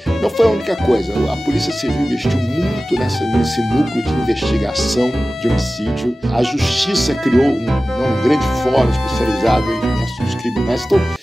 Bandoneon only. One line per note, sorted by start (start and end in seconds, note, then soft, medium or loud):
6.43 6.51 F#4 medium
6.43 6.51 F#5 loud
6.61 7.11 G4 medium
6.61 7.11 G5 medium
7.16 7.49 E4 medium
7.16 7.49 E5 loud
7.70 7.78 C4 medium
7.70 7.78 C5 medium
7.87 9.62 C4 medium
7.87 9.72 C5 loud
9.66 10.00 D#4 medium
9.66 10.00 D#5 medium
10.77 10.85 F#4 medium
10.77 10.85 F#5 medium
10.94 11.16 G4 medium
10.94 11.16 G5 loud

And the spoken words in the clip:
não foi a única coisa. A Polícia Civil investiu muito nessa, nesse núcleo de investigação de homicídio. A Justiça criou um, um grande fórum especializado em, em assuntos criminais. Então,